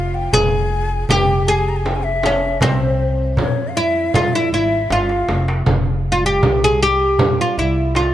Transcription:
Already playing: F1 F4 F5
0.15 G5
0.32 F1 G#4 G#5, darbuka dum, frame drum
0.70 darbuka ka
0.90 darbuka ka
1.09 F1 G4 G5, darbuka dum, frame drum
1.28 darbuka ka
1.47 G#4 A5
1.51 G#5
1.67 A#5, darbuka ka
1.77 G#5
1.86 G5, darbuka tek, frame drum
1.96 G#5
2.03 E5
2.23 C#4, darbuka tek, frame drum
2.42 darbuka ka
2.61 C2 C4 C5, darbuka dum, frame drum
2.81 darbuka ka
3.00 darbuka ka
3.19 darbuka ka
3.37 F2 C#5, darbuka dum, frame drum
3.68 F5
3.76 E4 E5, darbuka ka
3.96 darbuka ka
4.14 F2 F4 F5, frame drum, darbuka dum
4.28 F5
4.33 E4 E5, darbuka ka
4.52 G#1 E4 E5
4.71 darbuka ka
4.90 G1 F4 F5, darbuka tek, frame drum
5.09 darbuka ka
5.29 F1, darbuka tek, frame drum
5.48 darbuka ka
5.66 F1, frame drum, darbuka dum
5.86 darbuka ka
6.12 F4
6.26 G4
6.43 C2, darbuka dum, frame drum
6.64 G#4
6.83 G4
7.00 darbuka ka
7.19 F2, darbuka dum, frame drum
7.38 F4, darbuka ka
7.58 C2 E4
7.95 F4, darbuka tek, frame drum

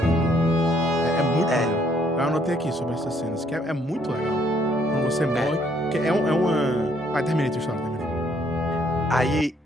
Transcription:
0.00 E2 B2 E3 B3 E4 G#4
2.96 C#4
3.94 D2 F#3 A3 D4 F#4 A4
4.70 D5
5.28 D5
5.60 F#5
5.93 F#3 A3 D4 F#4 D5
6.43 A4
6.94 F#3 A3 D4 F#4 A4
7.72 A4
7.99 E2 B2 E3 B3 E4 G#4
8.08 E2
8.16 E2
8.24 E2
8.32 E2
8.39 E2
8.47 E2
8.56 E2
8.63 E2
8.71 E2
8.78 E2
8.86 E2
8.95 E2
9.03 E2
9.11 E2
9.19 E2
9.28 E2
9.35 E2

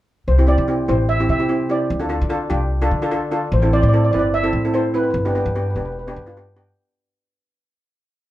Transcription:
0.28 C2 C5
0.38 C4 E4 G4
0.47 C4 E4 G4 D5
0.58 C3
0.68 C4 E4 G4
0.88 A1 C4 E4 G4 C5
1.09 E5
1.20 C4 E4 G4
1.29 C3 E5
1.39 C4 E4 G4
1.49 C4 E4 G4
1.69 C4 E4 G4 D5
1.90 D2
2.00 D4 F4 A4
2.09 D4 F4 A4
2.21 D3
2.29 D4 F4 A4
2.50 C2 D4 F4 G4
2.82 D4 F4 A4
2.91 D3
3.02 D4 F4 A4
3.11 D4 F4 A4
3.31 D4 F4 A4
3.52 A1 C5
3.62 C4 E4 A4
3.73 C4 E4 C5 D5
3.82 A2 D5
3.89 D5
3.93 C4 E4 A4 D5
4.04 D5
4.11 G1 C4 E4 B4 D5
4.19 D5
4.34 E5
4.43 C4 E4 A4
4.53 A2
4.65 C4 E4 A4
4.74 C4 E4 A4 C5
4.94 C4 E4 B4
5.04 B4
5.11 G1 B4
5.18 B4
5.25 B3 D4 G4 B4
5.33 B3 D4 G4 B4
5.40 B4
5.46 G2 B4
5.55 B3 D4 G4 B4
5.62 B4
5.70 B4
5.75 E1 B3 D4 G4 B4
5.85 B4
5.92 B4
5.99 B4
6.07 B3 D4 G4 B4
6.14 G2 B4
6.22 B4
6.26 B3 D4 F4 B4
6.37 B3 D4 G4 B4
6.56 B3 D4 G4

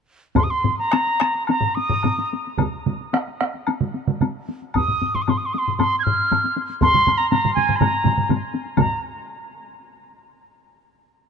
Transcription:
0.35 C6, taiko, taiko low-mid, taiko high, high woodblock
0.44 D#6
0.50 C6, taiko high
0.64 taiko low-mid, taiko high
0.79 A#5, taiko high
0.91 taiko rim, taiko high, high woodblock
1.07 taiko high
1.20 taiko rim, taiko high
1.35 taiko high
1.47 A#5, taiko high, high woodblock
1.61 taiko low-mid, taiko high
1.75 D#6, taiko high
1.90 taiko low-mid, taiko high
2.03 taiko low-mid, taiko high, high woodblock
2.19 taiko high
2.33 taiko high
2.47 taiko high
2.58 taiko, taiko mid, taiko high, high woodblock
2.74 taiko high
2.86 taiko mid, taiko high
3.01 taiko high
3.13 taiko rim, taiko high, high woodblock
3.27 taiko high
3.41 taiko rim, taiko high
3.54 taiko high
3.67 taiko high, high woodblock
3.81 taiko mid
3.95 taiko high
4.08 taiko mid
4.21 taiko mid, taiko high, high woodblock
4.49 taiko high
4.62 taiko high
4.74 D#6, taiko, taiko low-mid, taiko high, high woodblock
4.88 taiko low-mid, taiko high
5.02 taiko low-mid, taiko high
5.15 C6, taiko low-mid, taiko high
5.22 D#6
5.28 C6, taiko low-mid, taiko high, high woodblock
5.38 D#6, taiko high
5.46 C6
5.53 D#6, taiko high
5.58 C6
5.67 taiko low-mid, taiko high
5.77 C6, taiko low-mid, taiko high, high woodblock
5.94 taiko high
5.99 F6 G#6
6.07 taiko low-mid
6.19 taiko high
6.32 taiko low-mid, taiko high, high woodblock
6.44 taiko high
6.57 taiko high
6.70 taiko high
6.81 C6, taiko, taiko low-mid, taiko mid, taiko high, high woodblock
6.94 taiko low-mid, taiko mid, taiko high
7.07 taiko low-mid, taiko mid, taiko high, high woodblock
7.18 A#5, taiko high
7.30 A#5, taiko low-mid, taiko mid, taiko high, high woodblock
7.45 taiko low-mid, taiko mid, taiko high
7.55 G#5, taiko low-mid, taiko mid, taiko high
7.69 taiko low-mid, taiko mid, taiko high
7.76 A#5 C6
7.81 taiko low-mid, taiko mid, taiko high, high woodblock
7.93 taiko high
8.05 taiko low-mid, taiko mid, taiko high
8.17 taiko low-mid, taiko mid, taiko high
8.30 taiko low-mid, taiko mid, taiko high, high woodblock
8.54 taiko high
8.65 taiko high
8.77 A#5, taiko, taiko low-mid, taiko mid, taiko high, high woodblock

